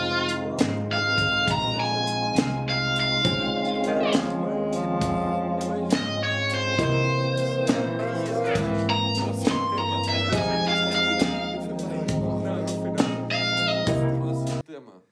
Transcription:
Already playing: F1 G#3 C4 D#4 F4 G#4 C5
0.29 closed hi-hat
0.58 G#1 F2 D#3 G#3 C4, snare, closed hi-hat
0.93 F5
1.18 kick, closed hi-hat
1.48 A#1 A#5, kick, closed hi-hat
1.80 G#5
2.07 closed hi-hat
2.35 C2 F2 D#3 G#3 C4, snare, closed hi-hat
2.69 F5
2.96 closed hi-hat
3.00 F5
3.24 C#2 C#3 F3 G#3 C4 C#4 D#4 F4 G#4 C5, kick, closed hi-hat
3.84 D#3, closed hi-hat
4.13 D#2 C#3 F3 G#3 C4, snare, closed hi-hat
4.46 G#3
4.73 F3, closed hi-hat
5.01 F2, kick, closed hi-hat
5.61 closed hi-hat
5.89 G#2 C#3 F3 G#3 C4, snare, closed hi-hat
5.95 D#5
6.24 C#5
6.49 closed hi-hat
6.54 C5
6.78 C3 E3 A#3 C4 D#4 E4 G4 A#4 D#5, kick, closed hi-hat
6.83 C5
7.37 closed hi-hat
7.67 A#2 C3 E3 A#3 D#4, snare, closed hi-hat
7.84 E3
7.98 A#3
8.14 E3
8.26 A#3, closed hi-hat
8.55 G#2 E3, kick, closed hi-hat
8.90 A#5
9.15 snare, closed hi-hat
9.44 G2 C3 E3 A#3 D#4, snare, closed hi-hat
9.51 C6
9.78 A#5
10.03 closed hi-hat
10.09 E5
10.32 F2 F3 G#3 C4 D#4 G4 G#4 C5 D#5, kick, closed hi-hat
10.38 G#5
10.68 F5
10.91 F5, closed hi-hat
11.19 D#2 F3 C4 D#4 G#4, snare, closed hi-hat
11.79 closed hi-hat
12.08 G#1, kick, closed hi-hat
12.67 closed hi-hat
12.98 A#1 F3 C4 D#4 G#4, snare, closed hi-hat
13.31 F5
13.57 closed hi-hat
13.69 D#5
13.87 C2 C3 E3 A#3 C4 D#4 E4 G4 A#4 D#5, kick, closed hi-hat
14.47 snare, closed hi-hat

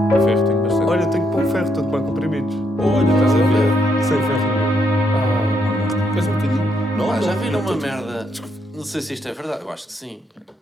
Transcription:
Already playing: G#2 E4 G#5
0.11 C#4 E4 G4 C#5
0.70 E4
1.36 C#4 E4
2.08 E4
2.79 G#2 C4 D#4 G#4
2.86 G#3
2.93 C4
3.00 D#4
3.06 D#5

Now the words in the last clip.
Ferro tenho bastante. Olha, tenho pouco ferro, estou a tomar comprimidos. Olha, estás a ver. Sem ferro nenhum. Ah, malandro. Queres um bocadinho? Não, Pá, não, já viram não, uma tô- merda, não sei se isto é verdade, eu acho que sim,